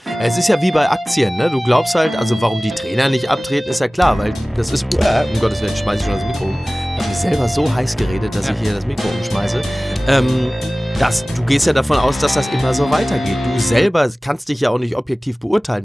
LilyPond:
<<
  \new Staff \with { instrumentName = "Lead electric guitar" } { \time 6/8 \key bes \lydian \tempo 4. = 61 f''4. g''4 f''8 | e''4 c''8 c''4 r8 | r4. c''8 d''8 d''8 | f''8 a''8 g''8 f''4 r8 |
r4. c''8 d''8 d''8 | c''2 r4 | r8 g''8 f''4. c''8 | }
  \new Staff \with { instrumentName = "Distorted electric guitar" } { \clef bass \time 6/8 \key bes \lydian r2. | r2. | r2. | r2. |
r2. | r2. | <c g c'>2 <c g c'>4 | }
  \new Staff \with { instrumentName = "Clean electric guitar" } { \clef bass \time 6/8 \key bes \lydian <bes, f bes>8 <bes, f>8 <bes, f>8 <bes, f>8 <bes, f>8 <bes, f>8 | <a, e a>8 <a, e>8 <a, e>8 <a, e>8 <a, e>8 <a, e>8 | <d, a, d>8 <d, a,>8 <d, a,>8 <d, a,>8 <d, a,>8 <d, a,>8 | <f, c f>8 <f, c>8 <f, c>8 <f, c>8 <f, c>8 <f, c>8 |
<bes, f bes>8 <bes, f>8 <bes, f>8 <bes, f>8 <bes, f>8 <bes, f>8 | <a, e a>8 <a, e>8 <a, e>8 <a, e>8 <a, e>8 <a, e>8 | c8 g8 c'8 g'8 f'8 c''8 | }
  \new Staff \with { instrumentName = "Picked electric bass" } { \clef bass \time 6/8 \key bes \lydian r2. | r2. | d,,8 d,,8 c,8 d,8 d,,8 g,,8 | f,,8 f,,8 f,,4 f,,8 a,,8 |
bes,,8 bes,,8 g,,8 bes,8 bes,,8 g,,8 | a,,8 a,,8 a,,4 a,,8 d,8 | c,4 c,8 c,8 c,8 c,8 | }
  \new DrumStaff \with { instrumentName = "Drums" } \drummode { \time 6/8 r4. r4. | r4. r4. | <hh bd>8 hh8 hh8 <hh sn>8 hh8 hh8 | <hh bd>8 hh8 hh8 <hh sn>8 hh8 hh8 |
<hh bd>8 hh8 hh8 <hh sn>8 hh8 hh8 | <hh bd>8 hh8 hh8 <hh bd sn>8 hh8 hh8 | <hh bd>8 hh8 hh8 <hh sn>8 hh8 hh8 | }
>>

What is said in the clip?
Es ist ja wie bei Aktien, ne? Du glaubst halt, also warum die Trainer nicht abtreten, ist ja klar, weil das ist, Uah, um Gottes Willen, schmeiße ich schon das Mikro um. Ich habe mich selber so heiß geredet, dass Ja. ich hier das Mikro umschmeiße. Ähm, das, du gehst ja davon aus, dass das immer so weitergeht. Du selber kannst dich ja auch nicht objektiv beurteilen.